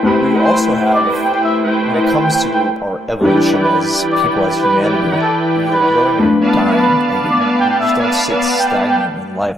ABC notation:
X:1
M:4/4
L:1/16
Q:1/4=151
K:Am
V:1 name="Muted trumpet"
z4 c2 z3 d2 z g g e2 | z6 g g z g g z4 z | z4 B2 z3 d2 z3 B2 | z4 A2 z3 B4 z3 |
z4 B2 z3 d2 z g g e2 | z6 g g z g g z4 z |]
V:2 name="Supersaw synth"
[A,EBcg]3 [A,EBcg]6- [A,EBcg] [A,EBcg]6 | [A,EBcg]3 [A,EBcg]6- [A,EBcg] z6 | [E,EBdg]3 [E,EBdg]6- [E,EBdg] [E,EBdg]6 | [E,EBdg]3 [E,EBdg]6- [E,EBdg] [E,EBdg]4 z2 |
[B,Bdfa]3 [B,Bdfa]6- [B,Bdfa] [B,Bdfa]6 | [B,Bdfa]3 [B,Bdfa]6- [B,Bdfa] z6 |]
V:3 name="Grand piano"
[A,CGb]16- | [A,CGb]16 | [G,DEB]16- | [G,DEB]12- [G,DEB]2 [A,DFB]2- |
[A,DFB]16- | [A,DFB]12- [A,DFB]2 z2 |]